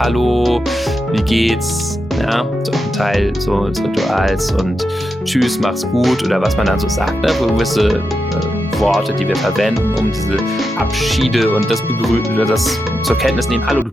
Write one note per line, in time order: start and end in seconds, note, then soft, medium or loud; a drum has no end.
0.00 0.83 C#2 loud
0.00 0.85 C#3 loud
0.00 1.06 E3 medium
0.04 0.43 G#4 medium
0.04 closed hi-hat medium
0.24 1.27 G#3 medium
0.45 1.49 C#4 medium
0.45 0.84 E4 medium
0.45 closed hi-hat medium
0.66 1.70 C#5 medium
0.66 snare loud
0.66 closed hi-hat medium
0.86 1.47 C#3 medium
0.86 1.16 C#3 loud
0.86 1.04 G#4 medium
0.86 kick loud
0.97 closed hi-hat medium
1.07 1.68 E3 medium
1.07 1.25 A4 medium
1.18 1.28 C#2 loud
1.18 kick medium
1.18 closed hi-hat medium
1.28 2.07 E2 loud
1.28 1.89 G#3 medium
1.28 closed hi-hat medium
1.48 2.51 C#3 loud
1.48 1.88 G#4 medium
1.48 closed hi-hat medium
1.69 2.72 E3 medium
1.69 closed hi-hat medium
1.80 closed hi-hat medium
1.90 2.92 G#3 medium
2.11 3.10 C#3 loud
2.11 3.14 C#4 medium
2.11 2.50 E4 medium
2.11 kick loud
2.11 snare medium
2.11 closed hi-hat medium
2.32 3.14 C#5 medium
2.32 closed hi-hat medium
2.52 3.14 C#3 medium
2.52 2.70 F#4 medium
2.73 3.14 E3 medium
2.73 2.90 G#4 medium
2.73 snare loud
2.73 closed hi-hat medium
2.93 3.14 G#3 medium
2.93 open hi-hat medium
3.14 3.57 F#1 loud
3.14 4.17 F#2 loud
3.14 3.32 F#4 medium
3.14 kick loud
3.14 closed hi-hat medium
3.35 4.37 C#3 medium
3.35 3.74 F#4 medium
3.35 closed hi-hat medium
3.56 3.75 A1 loud
3.56 4.58 F#3 medium
3.76 4.80 A3 medium
3.76 4.15 E4 medium
3.76 closed hi-hat medium
3.97 5.00 C#4 loud
3.97 snare loud
3.97 closed hi-hat medium
4.18 4.40 F#1 loud
4.18 4.78 F#2 medium
4.18 4.35 G#4 medium
4.18 kick loud
4.28 closed hi-hat medium
4.38 4.48 E1 medium
4.38 4.99 C#3 medium
4.38 4.56 A4 medium
4.49 4.59 C#2 loud
4.49 kick medium
4.49 closed hi-hat medium
4.59 4.79 F#2 loud
4.59 5.20 F#3 medium
4.59 closed hi-hat medium
4.79 5.82 F#2 loud
4.79 5.18 A4 medium
4.79 closed hi-hat medium
5.01 6.03 C#3 medium
5.01 closed hi-hat medium
5.11 closed hi-hat medium
5.21 6.24 F#3 medium
5.42 6.45 A3 medium
5.42 5.81 F#4 medium
5.42 snare medium
5.42 closed hi-hat medium
5.63 6.45 C#4 medium
5.63 closed hi-hat medium
5.83 6.45 F#2 medium
5.83 6.01 G#4 medium
6.04 6.44 C#3 medium
6.04 6.43 A4 medium
6.04 snare loud
6.04 closed hi-hat medium
6.25 6.45 F#3 medium
6.25 closed hi-hat medium
6.45 7.45 C#2 loud
6.45 7.48 C#3 loud
6.45 9.73 G#4 medium
6.45 13.82 C#5 medium
6.45 6.63 C#5 loud
6.45 13.03 E5 medium
6.45 13.82 C#6 medium
6.45 kick loud
6.45 closed hi-hat medium
6.45 impact medium
6.66 7.69 E3 medium
6.66 7.05 G#4 medium
6.66 closed hi-hat medium
6.87 7.89 G#3 medium
7.07 8.11 C#4 medium
7.07 7.46 E4 medium
7.07 cross-stick medium
7.07 closed hi-hat medium
7.28 8.32 C#5 loud
7.28 snare loud
7.28 closed hi-hat loud
7.49 7.78 C#3 loud
7.49 8.10 C#3 medium
7.49 7.67 G#4 medium
7.49 kick loud
7.59 closed hi-hat medium
7.70 8.30 E3 medium
7.70 7.87 A4 medium
7.80 7.90 C#2 loud
7.80 kick medium
7.80 closed hi-hat medium
7.90 8.70 E2 loud
7.90 8.51 G#3 medium
7.90 cross-stick loud
7.90 closed hi-hat medium
8.11 9.13 C#3 medium
8.11 8.50 G#4 loud
8.11 closed hi-hat medium
8.31 9.34 E3 medium
8.31 closed hi-hat medium
8.42 closed hi-hat medium
8.52 9.55 G#3 medium
8.73 9.72 C#3 loud
8.73 9.76 C#4 medium
8.73 9.12 E4 medium
8.73 kick loud
8.73 cross-stick medium
8.73 snare medium
8.73 closed hi-hat medium
8.94 9.76 C#5 loud
8.94 closed hi-hat loud
9.14 9.76 C#3 medium
9.14 9.32 F#4 medium
9.35 9.76 E3 medium
9.35 9.52 G#4 medium
9.35 snare loud
9.35 closed hi-hat medium
9.56 9.76 G#3 medium
9.56 cross-stick loud
9.56 open hi-hat medium
9.76 10.19 A1 loud
9.76 10.79 A2 medium
9.76 13.04 A4 medium
9.76 9.94 A4 medium
9.76 kick loud
9.76 closed hi-hat medium
9.97 10.99 C#3 medium
9.97 10.36 F#4 medium
9.97 closed hi-hat medium
10.17 10.37 C#2 loud
10.17 11.20 E3 medium
10.38 11.42 A3 medium
10.38 10.77 E4 medium
10.38 cross-stick loud
10.38 closed hi-hat medium
10.59 11.63 C#4 medium
10.59 snare loud
10.59 closed hi-hat medium
10.80 11.02 A1 loud
10.80 11.41 A2 medium
10.80 10.98 G#4 medium
10.80 kick loud
10.90 closed hi-hat medium
11.00 11.10 G#1 loud
11.00 11.61 C#3 medium
11.00 11.18 A4 medium
11.11 11.20 E2 loud
11.11 kick medium
11.11 closed hi-hat medium
11.21 11.71 A2 loud
11.21 11.82 E3 medium
11.21 cross-stick loud
11.21 closed hi-hat medium
11.41 12.44 A2 loud
11.41 11.80 A4 loud
11.41 closed hi-hat medium
11.63 12.64 C#3 medium
11.63 closed hi-hat medium
11.73 closed hi-hat medium
11.83 12.85 E3 medium
12.04 12.47 A2 loud
12.04 13.07 A3 loud
12.04 12.43 F#4 medium
12.04 kick loud
12.04 cross-stick loud
12.04 snare medium
12.04 closed hi-hat medium
12.24 13.07 C#4 loud
12.24 closed hi-hat medium
12.45 13.07 A2 medium
12.45 12.55 E3 loud
12.45 12.63 G#4 medium
12.56 13.05 E2 loud
12.56 kick loud
12.66 13.06 C#3 medium
12.66 13.05 A4 medium
12.66 snare loud
12.66 closed hi-hat medium
12.86 13.07 E3 medium
12.86 cross-stick loud
12.86 closed hi-hat medium
13.07 13.82 C#2 loud
13.07 13.82 C#3 loud
13.07 13.82 G#4 medium
13.07 13.25 C#5 medium
13.07 13.82 E5 medium
13.07 13.46 C#6 loud
13.07 kick loud
13.07 closed hi-hat medium
13.28 13.82 E3 medium
13.28 13.67 G#4 medium
13.28 closed hi-hat medium
13.49 13.82 G#3 medium
13.49 13.82 D#6 medium
13.69 13.82 C#4 medium
13.69 13.82 E4 medium
13.69 cross-stick medium
13.69 closed hi-hat medium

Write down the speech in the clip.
hallo, wie geht's? Ja, ist auch ein Teil so des Rituals und Tschüss, mach's gut oder was man dann so sagt, ne? gewisse äh, Worte, die wir verwenden, um diese Abschiede und das begrü das zur Kenntnis nehmen, hallo, du